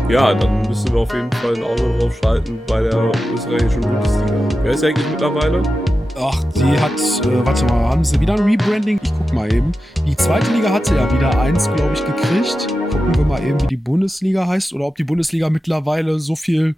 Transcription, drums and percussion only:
0.19 closed hi-hat soft
0.41 kick loud
0.41 closed hi-hat medium
0.64 closed hi-hat soft
0.87 kick medium
0.87 closed hi-hat medium
1.10 closed hi-hat soft
1.32 snare loud
1.32 closed hi-hat medium
1.55 closed hi-hat soft
1.77 closed hi-hat medium
2.00 closed hi-hat soft
2.23 kick loud
2.23 closed hi-hat medium
2.46 closed hi-hat soft
2.68 closed hi-hat medium
2.91 closed hi-hat soft
3.14 snare loud
3.14 closed hi-hat medium
3.37 closed hi-hat soft
3.59 kick loud
3.59 closed hi-hat medium
3.82 closed hi-hat soft
4.05 kick loud
4.05 closed hi-hat medium
4.28 closed hi-hat soft
4.50 kick medium
4.50 closed hi-hat medium
4.73 closed hi-hat soft
4.96 snare loud
4.96 closed hi-hat medium
5.19 closed hi-hat soft
5.41 closed hi-hat loud
5.64 closed hi-hat soft
5.87 kick loud
5.87 closed hi-hat medium
6.10 closed hi-hat soft
6.32 closed hi-hat medium
6.55 closed hi-hat soft
6.78 snare loud
6.78 closed hi-hat medium
7.01 closed hi-hat soft
7.23 closed hi-hat medium
7.46 closed hi-hat soft
7.69 kick loud
7.69 closed hi-hat medium
7.92 closed hi-hat soft
8.14 kick loud
8.14 closed hi-hat medium
8.37 closed hi-hat soft
8.60 snare loud
8.60 closed hi-hat medium
8.83 closed hi-hat soft
9.05 closed hi-hat medium
9.28 closed hi-hat soft
9.50 kick loud
9.50 closed hi-hat medium
9.74 closed hi-hat soft
9.96 closed hi-hat medium
10.19 closed hi-hat soft
10.41 snare loud
10.41 closed hi-hat medium
10.64 closed hi-hat soft
10.87 kick loud
10.87 closed hi-hat medium
11.10 closed hi-hat soft
11.32 kick loud
11.32 closed hi-hat medium
11.55 closed hi-hat soft
11.78 kick medium
11.78 closed hi-hat medium
12.01 closed hi-hat soft
12.23 snare loud
12.23 closed hi-hat medium
12.46 closed hi-hat soft
12.69 closed hi-hat medium
12.92 closed hi-hat soft
13.14 kick loud
13.14 closed hi-hat medium
13.37 closed hi-hat soft
13.59 closed hi-hat medium

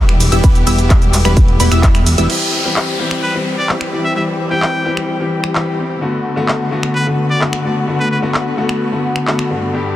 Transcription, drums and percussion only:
0.09 finger snap medium
0.09 closed hi-hat soft
0.20 open hi-hat loud
0.20 ride medium
0.20 shaker medium
0.32 closed hi-hat medium
0.32 shaker soft
0.44 kick loud
0.44 closed hi-hat medium
0.44 shaker soft
0.55 closed hi-hat soft
0.55 shaker soft
0.67 open hi-hat loud
0.67 ride medium
0.67 shaker medium
0.79 closed hi-hat medium
0.79 shaker soft
0.90 kick loud
0.90 clap loud
0.90 closed hi-hat medium
0.90 shaker soft
1.02 closed hi-hat soft
1.02 shaker soft
1.13 clap soft
1.13 open hi-hat loud
1.13 ride medium
1.13 shaker medium
1.25 finger snap medium
1.25 closed hi-hat medium
1.25 shaker soft
1.37 kick loud
1.37 closed hi-hat medium
1.37 shaker soft
1.48 closed hi-hat soft
1.60 open hi-hat loud
1.60 ride medium
1.60 shaker medium
1.72 finger snap medium
1.72 closed hi-hat medium
1.72 shaker soft
1.83 kick loud
1.83 clap loud
1.83 closed hi-hat medium
1.83 shaker soft
1.95 finger snap medium
1.95 closed hi-hat soft
1.95 shaker soft
2.06 open hi-hat loud
2.06 ride medium
2.06 shaker medium
2.18 closed hi-hat medium
2.18 shaker soft
2.30 crash medium
2.76 clap loud
3.11 finger snap medium
3.69 clap loud
3.81 finger snap medium
4.62 clap loud
4.97 finger snap medium
5.44 finger snap medium
5.55 clap loud
6.48 clap loud
6.83 finger snap medium
7.41 clap loud
7.53 finger snap medium
8.34 clap loud
8.69 finger snap medium
9.16 finger snap medium
9.27 clap loud
9.39 finger snap medium

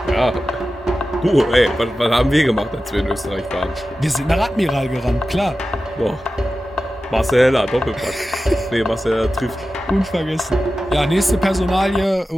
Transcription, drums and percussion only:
0.08 bombo rim soft
0.08 bombo low medium
0.08 cowbell medium
0.08 djembe slap medium
0.08 djembe tone loud
0.08 djembe bass medium
0.23 bombo rim soft
0.23 djembe slap soft
0.34 bombo rim soft
0.34 djembe tone loud
0.34 djembe tone medium
0.49 bombo rim medium
0.49 cowbell medium
0.49 djembe slap medium
0.60 bombo rim soft
0.60 djembe slap soft
0.60 djembe tone loud
0.76 djembe slap soft
0.87 bombo low medium
0.87 cowbell medium
0.87 djembe slap medium
0.87 djembe tone loud
0.87 djembe bass medium
1.01 bombo rim medium
1.01 djembe tone medium
1.13 djembe tone loud
1.28 bombo rim soft
1.28 cowbell medium
1.28 djembe slap medium
1.40 djembe slap loud
1.53 bombo rim medium
1.53 bombo low medium
1.53 djembe slap soft
1.53 djembe bass medium
1.66 cowbell medium
1.66 djembe slap medium
1.66 djembe tone medium
1.80 bombo rim soft
2.06 bombo rim medium
2.18 bombo low loud
2.18 cowbell medium
2.18 djembe bass medium
2.45 bombo rim soft
2.58 bombo rim medium
2.58 cowbell medium
2.58 djembe tone medium
2.86 djembe slap medium
2.96 bombo rim soft
2.96 bombo low loud
2.96 cowbell medium
2.96 djembe bass medium
3.11 bombo rim medium
3.24 djembe slap soft
3.24 djembe tone medium
3.37 bombo rim soft
3.37 cowbell medium
3.51 djembe slap medium
3.63 bombo rim medium
3.63 bombo low medium
3.63 djembe bass medium
3.77 cowbell medium
3.77 djembe slap soft
3.91 djembe slap soft
3.91 djembe tone medium
4.02 bombo rim soft
4.02 djembe slap soft
4.15 bombo rim medium
4.15 djembe slap medium
4.28 bombo low loud
4.28 cowbell medium
4.28 djembe bass medium
4.55 bombo rim soft
4.69 bombo rim medium
4.69 cowbell medium
4.69 djembe tone medium
4.96 djembe slap medium
5.07 bombo rim soft
5.07 bombo low loud
5.07 cowbell medium
5.07 djembe bass medium
5.22 bombo rim medium
5.33 djembe slap soft
5.33 djembe tone medium
5.47 bombo rim soft
5.47 cowbell medium
5.60 djembe slap medium
5.73 bombo rim medium
5.73 bombo low medium
5.73 djembe bass medium
5.86 cowbell medium
5.86 djembe slap soft
5.99 djembe slap soft
5.99 djembe tone medium
6.12 bombo rim soft
6.12 djembe slap soft
6.26 bombo rim medium
6.26 djembe slap medium
6.38 bombo low loud
6.38 cowbell medium
6.38 djembe bass medium
6.65 bombo rim soft
6.78 bombo rim medium
6.78 cowbell medium
6.78 djembe tone medium
7.04 djembe slap medium
7.16 bombo rim soft
7.16 bombo low loud
7.16 cowbell medium
7.16 djembe bass medium
7.29 bombo rim medium
7.42 djembe slap soft
7.42 djembe tone medium
7.56 bombo rim soft
7.56 cowbell medium
7.68 djembe slap medium
7.82 bombo rim medium
7.82 djembe bass medium
7.94 cowbell medium
7.94 djembe slap soft
8.08 djembe slap soft
8.08 djembe tone medium
8.20 bombo rim soft
8.33 bombo rim medium
8.33 djembe slap medium
8.46 bombo rim soft
8.46 bombo low loud
8.46 cowbell medium
8.46 djembe bass medium
8.72 bombo rim soft
8.72 djembe slap soft
8.86 bombo rim medium
8.86 cowbell medium
8.86 djembe slap soft
8.86 djembe tone medium
8.98 bombo rim soft
8.98 djembe slap soft
9.12 djembe slap medium
9.24 bombo low loud
9.24 cowbell medium
9.24 djembe slap soft
9.24 djembe bass medium
9.37 bombo rim medium
9.49 djembe tone medium
9.62 bombo rim soft
9.62 cowbell medium
9.62 djembe slap soft
9.75 bombo rim soft
9.75 djembe slap medium
9.88 bombo rim medium
9.88 bombo low medium
9.88 djembe slap soft
9.88 djembe bass medium
10.01 bombo rim soft
10.01 cowbell medium
10.13 djembe tone medium
10.39 bombo rim medium
10.39 djembe slap medium
10.52 bombo low loud
10.52 cowbell medium
10.52 djembe tone loud
10.52 djembe bass medium
10.65 djembe tone medium
10.78 bombo rim soft
10.78 djembe slap medium
10.91 bombo rim medium
10.91 cowbell medium
10.91 djembe tone medium
10.91 djembe bass medium
11.04 djembe slap medium
11.17 djembe slap medium
11.17 djembe tone loud
11.29 bombo rim soft
11.29 bombo low loud
11.29 cowbell medium
11.29 djembe tone medium
11.29 djembe bass medium
11.43 bombo rim medium
11.43 djembe slap medium
11.54 djembe slap soft
11.54 djembe tone medium
11.54 djembe bass medium
11.68 bombo rim soft
11.68 cowbell medium
11.68 djembe slap medium
11.80 djembe slap medium
11.94 bombo rim medium
11.94 bombo low medium
11.94 djembe bass medium

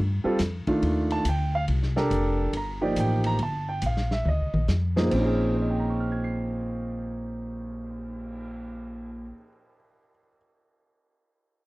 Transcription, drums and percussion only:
0.39 snare soft
0.39 hi-hat pedal medium
0.39 ride medium
0.67 kick soft
0.67 ride soft
0.82 ride soft
1.10 ride soft
1.25 hi-hat pedal soft
1.25 ride medium
1.68 ride soft
1.83 snare soft
1.97 snare soft
2.11 hi-hat pedal soft
2.11 ride medium
2.53 ride medium
2.96 hi-hat pedal medium
2.96 ride medium
3.24 ride soft
3.39 ride soft
3.82 hi-hat pedal medium
3.82 ride medium
3.97 snare soft
4.11 snare soft
4.25 mid tom soft
4.54 mid tom medium
4.68 snare soft
4.68 hi-hat pedal soft
4.97 snare medium
5.11 kick soft
5.11 crash medium
5.39 cymbal swell soft

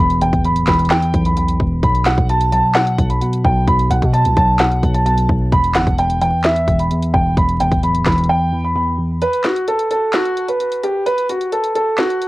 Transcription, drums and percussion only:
0.10 closed hi-hat medium
0.21 closed hi-hat medium
0.33 kick loud
0.33 closed hi-hat medium
0.45 closed hi-hat medium
0.56 closed hi-hat medium
0.67 kick loud
0.67 snare loud
0.67 clap medium
0.67 closed hi-hat medium
0.67 open hi-hat medium
0.73 closed hi-hat medium
0.79 closed hi-hat medium
0.85 closed hi-hat soft
0.90 snare loud
0.90 clap medium
0.90 closed hi-hat medium
1.02 closed hi-hat medium
1.14 kick loud
1.14 closed hi-hat medium
1.25 closed hi-hat medium
1.37 closed hi-hat medium
1.48 closed hi-hat medium
1.60 kick medium
1.83 kick loud
1.83 closed hi-hat medium
1.95 closed hi-hat medium
2.05 snare loud
2.05 clap medium
2.05 closed hi-hat medium
2.18 kick loud
2.18 closed hi-hat medium
2.29 closed hi-hat medium
2.41 closed hi-hat medium
2.52 closed hi-hat medium
2.75 snare loud
2.75 clap medium
2.75 closed hi-hat medium
2.87 closed hi-hat medium
2.99 kick loud
2.99 closed hi-hat medium
3.10 closed hi-hat medium
3.22 closed hi-hat medium
3.33 closed hi-hat medium
3.45 kick medium
3.68 kick loud
3.68 closed hi-hat medium
3.79 closed hi-hat medium
3.91 closed hi-hat medium
4.02 kick loud
4.02 closed hi-hat medium
4.14 closed hi-hat medium
4.25 closed hi-hat medium
4.37 kick loud
4.37 closed hi-hat medium
4.59 snare loud
4.59 clap medium
4.59 closed hi-hat medium
4.72 closed hi-hat medium
4.83 kick loud
4.83 closed hi-hat medium
4.94 closed hi-hat medium
5.06 closed hi-hat medium
5.18 closed hi-hat medium
5.29 kick medium
5.52 kick loud
5.52 closed hi-hat medium
5.64 closed hi-hat medium
5.74 snare loud
5.74 clap medium
5.74 closed hi-hat medium
5.87 kick loud
5.87 closed hi-hat medium
5.98 closed hi-hat medium
6.10 closed hi-hat medium
6.22 closed hi-hat medium
6.44 snare loud
6.44 clap medium
6.44 closed hi-hat medium
6.56 closed hi-hat medium
6.68 kick loud
6.68 closed hi-hat medium
6.79 closed hi-hat medium
6.91 closed hi-hat medium
7.02 closed hi-hat medium
7.14 kick medium
7.37 kick loud
7.37 closed hi-hat medium
7.49 closed hi-hat medium
7.60 closed hi-hat medium
7.71 kick loud
7.71 closed hi-hat medium
7.83 closed hi-hat medium
7.95 closed hi-hat medium
8.05 kick loud
8.05 snare loud
8.05 clap medium
8.05 closed hi-hat medium
8.05 open hi-hat medium
8.12 closed hi-hat medium
8.18 closed hi-hat medium
8.24 closed hi-hat soft
9.22 closed hi-hat medium
9.33 closed hi-hat soft
9.44 snare loud
9.44 clap medium
9.44 closed hi-hat medium
9.56 closed hi-hat medium
9.68 closed hi-hat medium
9.79 closed hi-hat medium
9.91 closed hi-hat medium
10.13 snare loud
10.13 clap medium
10.13 closed hi-hat medium
10.26 closed hi-hat medium
10.37 closed hi-hat medium
10.48 closed hi-hat medium
10.60 closed hi-hat medium
10.72 closed hi-hat medium
10.83 closed hi-hat medium
11.06 closed hi-hat medium
11.18 closed hi-hat medium
11.29 closed hi-hat medium
11.41 closed hi-hat medium
11.52 closed hi-hat medium
11.64 closed hi-hat medium
11.75 closed hi-hat medium
11.98 snare loud
11.98 clap medium
11.98 closed hi-hat medium
12.10 closed hi-hat medium
12.22 closed hi-hat medium

